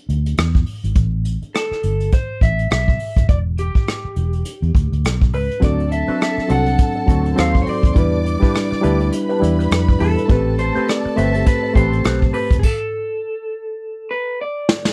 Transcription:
0.09 fingered electric bass D2, closed hi-hat
0.26 closed hi-hat
0.37 fingered electric bass E2, cross-stick, closed hi-hat
0.54 kick, closed hi-hat
0.66 open hi-hat
0.84 fingered electric bass G#1, closed hi-hat
0.95 fingered electric bass A1, kick, closed hi-hat
1.25 closed hi-hat
1.42 muted fingered electric bass stroke, closed hi-hat
1.54 clean electric guitar A4, cross-stick, closed hi-hat
1.71 muted fingered electric bass stroke, cross-stick
1.83 fingered electric bass G1, closed hi-hat
2.00 closed hi-hat
2.12 clean electric guitar C5, kick, closed hi-hat
2.41 fingered electric bass A1, clean electric guitar E5, kick, closed hi-hat
2.59 closed hi-hat
2.71 fingered electric bass B1, clean electric guitar E5, cross-stick, closed hi-hat
2.88 kick
2.99 open hi-hat
3.16 fingered electric bass D#1, kick, closed hi-hat
3.29 fingered electric bass E1, clean electric guitar D5, kick, closed hi-hat
3.58 clean electric guitar G4, closed hi-hat
3.75 kick, closed hi-hat
3.87 cross-stick, closed hi-hat
4.05 muted fingered electric bass stroke
4.16 fingered electric bass E1, closed hi-hat
4.33 closed hi-hat
4.45 closed hi-hat
4.62 fingered electric bass E2, closed hi-hat
4.75 fingered electric bass D2, kick, closed hi-hat
4.92 fingered electric bass D2, closed hi-hat
5.04 fingered electric bass B1, cross-stick, closed hi-hat
5.21 kick, closed hi-hat
5.33 fingered electric bass C#2, clean electric guitar B4, open hi-hat
5.51 closed hi-hat
5.60 fingered electric bass D2, reed electric piano F#3 C4 D4 A4, clean electric guitar C4 F#4 A4 D5, string section A4 A5, kick, closed hi-hat
5.80 closed hi-hat
5.91 clean electric guitar E5, muted clean electric guitar stroke, closed hi-hat
6.06 reed electric piano F#3 C4 D4 A4, clean electric guitar C4 F#4 B4, muted fingered electric bass stroke, closed hi-hat
6.21 clean electric guitar E5, cross-stick, closed hi-hat
6.38 muted fingered electric bass stroke, muted clean electric guitar stroke, cross-stick
6.48 fingered electric bass C2, reed electric piano F#3 C4 D4 A4, clean electric guitar C4 F#4 A4 F#5, closed hi-hat
6.66 muted clean electric guitar stroke, closed hi-hat
6.78 kick, closed hi-hat
6.96 muted clean electric guitar stroke
7.07 fingered electric bass D2, reed electric piano F#3 C4 D4 A4, clean electric guitar C4 F#4 A4, kick, closed hi-hat
7.24 muted clean electric guitar stroke, closed hi-hat
7.36 fingered electric bass D#2, reed electric piano F#3 C4 D#4 A4, clean electric guitar C4 F#4 A4 F5, string section C5 C6, cross-stick, closed hi-hat
7.54 muted clean electric guitar stroke, kick
7.62 clean electric guitar C#5
7.66 clean electric guitar C4 F#4 A4 D5, muted fingered electric bass stroke, open hi-hat
7.83 fingered electric bass D#2, kick, closed hi-hat
7.94 fingered electric bass E2, reed electric piano G3 D4 E4 B4, clean electric guitar D4 G4 B4, string section D5 D6, kick, closed hi-hat
8.14 closed hi-hat
8.24 muted clean electric guitar stroke, closed hi-hat
8.40 reed electric piano G3 D4 E4 B4, clean electric guitar D4 G4 B4, kick, closed hi-hat
8.54 cross-stick, closed hi-hat
8.71 muted clean electric guitar stroke, muted fingered electric bass stroke, cross-stick
8.81 fingered electric bass D2, reed electric piano G3 D4 E4 B4, clean electric guitar D4 G4 B4, closed hi-hat
9.00 muted clean electric guitar stroke, closed hi-hat
9.12 string section B4 B5, muted clean electric guitar stroke, closed hi-hat
9.29 clean electric guitar D4 G4 B4, closed hi-hat
9.40 fingered electric bass E2, reed electric piano G3 D4 E4 D5, muted clean electric guitar stroke, closed hi-hat
9.59 muted clean electric guitar stroke, closed hi-hat
9.71 fingered electric bass F2, muted clean electric guitar stroke, cross-stick, closed hi-hat
9.88 muted clean electric guitar stroke, kick
9.99 fingered electric bass E2, reed electric piano G3 D4 E4 B4, clean electric guitar D4 G4 A4 B4, open hi-hat
10.17 muted clean electric guitar stroke, closed hi-hat
10.28 fingered electric bass A1, reed electric piano A3 C4 G4 B4, clean electric guitar C4 G4 B4, string section A4 A5, kick, closed hi-hat
10.59 clean electric guitar C5, muted clean electric guitar stroke, closed hi-hat
10.74 reed electric piano A3 C4 G4 B4, clean electric guitar C4 G4 C5, closed hi-hat
10.88 clean electric guitar D5, cross-stick, closed hi-hat
11.05 muted clean electric guitar stroke, muted fingered electric bass stroke
11.16 fingered electric bass G1, reed electric piano A3 C4 G4 C5, clean electric guitar C4 G4 B4 E5, closed hi-hat
11.34 muted clean electric guitar stroke, closed hi-hat
11.46 clean electric guitar B4, kick, closed hi-hat
11.63 muted clean electric guitar stroke
11.73 fingered electric bass A1, reed electric piano A3 C4 G4 C5, clean electric guitar C4 G4 C5, kick, closed hi-hat
11.78 clean electric guitar B4
11.93 muted clean electric guitar stroke, closed hi-hat
12.04 fingered electric bass B1, clean electric guitar C4 G4 B4, cross-stick, closed hi-hat
12.22 muted clean electric guitar stroke, kick
12.33 clean electric guitar C4 G4 B4, open hi-hat
12.51 fingered electric bass D#1, muted clean electric guitar stroke, kick, closed hi-hat
12.59 clean electric guitar G#4, kick, crash
12.65 clean electric guitar A4
14.11 clean electric guitar B4
14.41 clean electric guitar D5
14.69 snare
14.85 snare

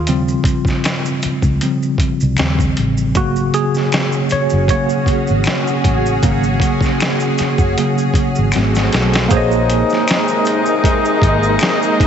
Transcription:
Already playing: fingered electric bass D#2, tine electric piano F4
0.07 tine electric piano C#3 F3 G3 C4, closed hi-hat, maracas
0.28 maracas
0.44 kick, closed hi-hat, maracas
0.65 kick, snare, maracas
0.84 finger snap, snare, closed hi-hat, maracas
1.05 maracas
1.22 muted fingered electric bass stroke, closed hi-hat, maracas
1.42 fingered electric bass C#2, kick, maracas
1.61 tine electric piano C#3 F3 G3 C4, closed hi-hat, maracas
1.83 maracas
1.98 muted fingered electric bass stroke, kick, closed hi-hat, maracas
2.20 fingered electric bass C2, maracas
2.37 fingered electric bass D#2, tine electric piano C#3 F3 G3 C4, finger snap, snare, closed hi-hat, maracas
2.59 kick, maracas
2.77 fingered electric bass A1, closed hi-hat
2.98 maracas
3.14 fingered electric bass G#1, tine electric piano C#3 F#3 A#3 F#4, string machine C#4 F#4 G#4, kick, closed hi-hat, maracas
3.36 maracas
3.54 tine electric piano G#4, closed hi-hat, maracas
3.75 snare, maracas
3.92 finger snap, snare, closed hi-hat, maracas
4.12 maracas
4.29 tine electric piano C#5, muted fingered electric bass stroke, closed hi-hat, maracas
4.50 fingered electric bass F#1, maracas
4.68 tine electric piano C#3 F#3 A#3 C#5, kick, closed hi-hat, maracas
4.89 maracas
5.06 muted fingered electric bass stroke, kick, closed hi-hat, maracas
5.27 fingered electric bass G#1, maracas
5.44 finger snap, snare, closed hi-hat, maracas
5.67 maracas
5.84 fingered electric bass A1, kick, closed hi-hat
6.06 maracas
6.23 fingered electric bass G#1, tine electric piano C#3 F#3 A#3, kick, closed hi-hat, maracas
6.44 maracas
6.60 kick, closed hi-hat, maracas
6.81 kick, snare, maracas
7.00 finger snap, snare, closed hi-hat, maracas
7.20 maracas
7.38 muted fingered electric bass stroke, snare, closed hi-hat, maracas
7.58 fingered electric bass F#1, kick, maracas
7.77 tine electric piano C#3 F#3 A#3, closed hi-hat, maracas
7.98 maracas
8.14 muted fingered electric bass stroke, kick, closed hi-hat, maracas
8.35 fingered electric bass G#1, maracas
8.52 fingered electric bass G#1, tine electric piano C4, string machine F#4 A4 C5, finger snap, closed hi-hat, maracas
8.56 tine electric piano F#3 A3, snare
8.75 snare, maracas
8.93 fingered electric bass B1, snare, closed hi-hat
9.13 snare, closed hi-hat, maracas
9.28 fingered electric bass A#1, horn section C3 D#3 G#3 D#4, string machine G#3 A#3 D#4, tine electric piano A#3 G#4, kick, closed hi-hat, maracas
9.33 tine electric piano C5 C#5
9.37 tine electric piano D#5
9.52 maracas
9.70 closed hi-hat, maracas
9.90 snare, maracas
10.08 finger snap, snare, closed hi-hat, maracas
10.28 maracas
10.45 closed hi-hat, maracas
10.66 maracas
10.84 kick, closed hi-hat, maracas
11.05 maracas
11.22 fingered electric bass G#1, kick, closed hi-hat
11.43 maracas
11.59 finger snap, snare, closed hi-hat, maracas
11.83 maracas
12.00 kick, closed hi-hat

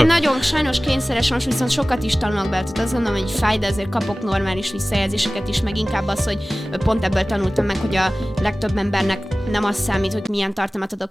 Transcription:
Already playing: fingered electric bass G2, tine electric piano G2 B3 F#4 G4 A4 B4 D5, glass harmonica G3 D4 F#4 B4, grand piano D5
0.09 closed hi-hat
0.24 tine electric piano B3 F#4 G4 A4, clean electric guitar B3, snare, closed hi-hat, tambourine
0.41 fingered electric bass G1, muted clean electric guitar stroke
0.55 fingered electric bass D2, tine electric piano B3 F#4 G4 D5, grand piano D5, closed hi-hat
0.73 fingered electric bass C#2, clean electric guitar B3
0.86 fingered electric bass C2, tine electric piano C3 C4 G4 A4 D#5, glass harmonica G3 C4 D#4 A4, clean electric guitar C4, grand piano D#5, kick, closed hi-hat
1.04 muted clean electric guitar stroke, closed hi-hat
1.19 fingered electric bass C2, tine electric piano C4 G4 A4 D#5, clean electric guitar D4, kick, closed hi-hat
1.50 fingered electric bass C3, tine electric piano C4 G4 A4 D#5, snare, closed hi-hat, tambourine
1.67 clean electric guitar D#4
1.82 tine electric piano C4 G4 A4 D#5, muted clean electric guitar stroke, kick, closed hi-hat
1.98 fingered electric bass C2, clean electric guitar D#4
2.12 fingered electric bass D#2, tine electric piano C4 G4 A4 D#5, muted clean electric guitar stroke, kick, closed hi-hat
2.29 clean electric guitar C4
2.44 fingered electric bass D2, clean electric guitar B3, tine electric piano C4 G4 A4 D#5, closed hi-hat
2.60 closed hi-hat
2.75 fingered electric bass C2, tine electric piano C4 G4 A4 D#5, snare, closed hi-hat, tambourine
2.92 clean electric guitar A3
3.06 fingered electric bass G#1, tine electric piano C4 G4 A4 D#5, grand piano B4, muted clean electric guitar stroke, closed hi-hat
3.23 clean electric guitar G3
3.38 fingered electric bass G1, tine electric piano G2 B3 F#4 G4 D5, clean electric guitar F#3, glass harmonica D4 F#4 B4, kick, closed hi-hat
3.54 closed hi-hat
3.69 clean electric guitar G3, tine electric piano B3 F#4 G4 D5, kick, closed hi-hat
3.85 fingered electric bass G2, muted clean electric guitar stroke
4.00 tine electric piano B3 F#4 G4 D5, grand piano D5, snare, closed hi-hat, tambourine
4.17 clean electric guitar B3
4.32 fingered electric bass G1, tine electric piano B3 F#4 G4 D5, grand piano D5, muted clean electric guitar stroke, kick, closed hi-hat
4.48 clean electric guitar B3
4.63 tine electric piano B3 F#4 G4 D5, closed hi-hat
4.79 fingered electric bass G1
4.94 fingered electric bass G2, clean electric guitar A3, tine electric piano B3 F#4 G4 D5, kick, closed hi-hat
5.10 closed hi-hat
5.25 tine electric piano B3 F#4 G4 D5, clean electric guitar B3, grand piano B4, snare, closed hi-hat, tambourine
5.41 fingered electric bass G1, muted clean electric guitar stroke
5.56 fingered electric bass D2, tine electric piano D3 C4 G4 A4 D5, glass harmonica A3 C4 D4 G4, kick, closed hi-hat
5.72 fingered electric bass D#2, clean electric guitar B3
5.86 fingered electric bass D2, clean electric guitar D4, grand piano C5, closed hi-hat
6.04 muted clean electric guitar stroke
6.18 fingered electric bass D2, tine electric piano C4 G4 A4 B4, clean electric guitar E4, grand piano D5, kick, closed hi-hat
6.50 fingered electric bass D3, tine electric piano C4 G4 A4 C5, snare, closed hi-hat, tambourine
6.66 clean electric guitar D4
6.80 tine electric piano C4 G4 A4 D5, grand piano C5, muted clean electric guitar stroke, kick, closed hi-hat
6.97 fingered electric bass E2, clean electric guitar C4
7.11 fingered electric bass D2, tine electric piano C4 G4 A4 B4, grand piano D5, muted clean electric guitar stroke, kick, closed hi-hat
7.28 clean electric guitar A3
7.43 fingered electric bass C2, clean electric guitar A3, tine electric piano C4 G4 A4 D5, kick, closed hi-hat
7.74 fingered electric bass D2, tine electric piano C4 G4 A4 D5, snare, closed hi-hat, tambourine
7.91 clean electric guitar G3
8.06 fingered electric bass G#1, tine electric piano C4 G4 A4 C5, grand piano C5, muted clean electric guitar stroke, open hi-hat
8.23 clean electric guitar A3
8.37 fingered electric bass G1, tine electric piano G2 B3 F#4 G4 D5, clean electric guitar F#3, glass harmonica G3 F#4 B4, grand piano D5, kick, closed hi-hat
8.53 closed hi-hat
8.69 clean electric guitar G3, tine electric piano B3 F#4 G4 D5, kick, closed hi-hat
8.84 fingered electric bass G2, muted clean electric guitar stroke
8.99 tine electric piano B3 F#4 G4 D5, grand piano D5, snare, closed hi-hat, tambourine
9.16 clean electric guitar B3
9.31 fingered electric bass G1, tine electric piano B3 F#4 G4 B4, grand piano B4, muted clean electric guitar stroke, kick, closed hi-hat
9.47 clean electric guitar B3
9.62 tine electric piano B3 F#4 G4 D5, closed hi-hat
9.78 fingered electric bass G1
9.93 fingered electric bass G2, clean electric guitar A3, tine electric piano B3 F#4 G4 D5, grand piano D5, kick, closed hi-hat
10.10 closed hi-hat

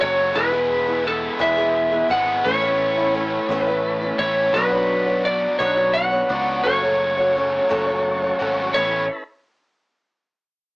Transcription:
Already playing: steel-string acoustic guitar F#3, tonewheel organ C#4 F#4 A4 C#5
0.00 picked electric bass F#1, overdriven electric guitar F#2 C#3 A3, steel-string acoustic guitar C#4 F#4 A4, electric slide guitar C#5
0.34 picked electric bass E1, steel-string acoustic guitar E2 E3 G#3 B3 E4 G#4, overdriven electric guitar B2, tonewheel organ B3 E4 B4, electric slide guitar B4
0.38 tonewheel organ G#5
0.52 steel-string acoustic guitar G#3 B3 E4 G#4
0.86 steel-string acoustic guitar G#3 B3 E4 G#4
1.05 steel-string acoustic guitar B3 E4, electric slide guitar A4
1.39 picked electric bass E1, steel-string acoustic guitar E2 E3 G#3 B3 E4 G#4, electric slide guitar E5
1.57 steel-string acoustic guitar G#3 B3 E4 G#4
1.91 steel-string acoustic guitar G#3 B3 E4 G#4
2.08 picked electric bass G#1, steel-string acoustic guitar G#3 B3 E4 G#4, electric slide guitar F#5
2.12 overdriven electric guitar E2 B2 E3 G#3
2.44 picked electric bass A1, steel-string acoustic guitar A2 A3 B3 C#4 E4, overdriven electric guitar E3, tonewheel organ C#4 E4 A4 B4, electric slide guitar C#5
2.62 steel-string acoustic guitar B3 C#4 E4
2.97 steel-string acoustic guitar B3 C#4 E4
3.14 steel-string acoustic guitar A3 B3 C#4 E4
3.49 picked electric bass A1, steel-string acoustic guitar A2 A3 B3 C#4 E4
3.63 steel-string acoustic guitar E4, electric slide guitar B4
3.68 steel-string acoustic guitar B3 C#4
4.01 steel-string acoustic guitar B3 C#4 E4
4.18 picked electric bass A1, steel-string acoustic guitar A3 B3 C#4 E4, electric slide guitar C#5
4.23 overdriven electric guitar A2 E3
4.53 picked electric bass B1, steel-string acoustic guitar B2 F#3 B3 D4 F#4 C#5, tonewheel organ D4 F#4 B4, electric slide guitar B4
4.72 steel-string acoustic guitar B3 D4 F#4 C#5
5.06 steel-string acoustic guitar B3 D4 F#4 C#5
5.23 steel-string acoustic guitar B3 D4 F#4, electric slide guitar D5
5.59 picked electric bass B1, steel-string acoustic guitar B2 F#3 B3 D4 F#4 C#5, electric slide guitar C#5
5.75 steel-string acoustic guitar B3 D4 F#4 C#5
5.94 electric slide guitar F#5
6.12 steel-string acoustic guitar B3 D4 F#4 C#5
6.29 picked electric bass C#2, overdriven electric guitar B2 F#3, steel-string acoustic guitar B3 D4 F#4 C#5
6.63 picked electric bass F#1, overdriven electric guitar F#2 C#3 A3, steel-string acoustic guitar F#3 C#4 F#4 A4 C#5, tonewheel organ C#4 F#4 A4 C#5, electric slide guitar C#5
6.83 steel-string acoustic guitar F#4 A4 C#5
7.18 steel-string acoustic guitar F#4 A4 C#5
7.36 steel-string acoustic guitar C#4 F#4 A4 C#5
7.69 picked electric bass F#1, steel-string acoustic guitar F#3 C#4 F#4 A4 C#5
7.86 steel-string acoustic guitar F#4 A4 C#5
8.22 steel-string acoustic guitar F#4 A4 C#5
8.39 picked electric bass G#1, overdriven electric guitar F#2 C#3 F#3 A3, steel-string acoustic guitar C#4 F#4 A4 C#5
8.74 picked electric bass A1, overdriven electric guitar A2 E3 C#4, steel-string acoustic guitar A3 B3 E4 A4 C#5, tonewheel organ C#4 E4 A4 B4, electric slide guitar C#5

